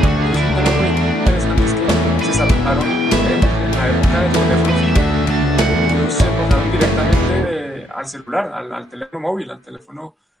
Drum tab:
CC |----------------|----------------|--------------x-|----------------|
RD |x-x-x-x-x-x-x-x-|x-x-x-x-x-x-x-x-|x-x-x-x-x-x-x---|----------------|
SD |----o-------o---|----o-------oo--|----o-------oo--|----------------|
BD |o-------o-o-----|o-----o---o-----|o-------o-o---o-|----------------|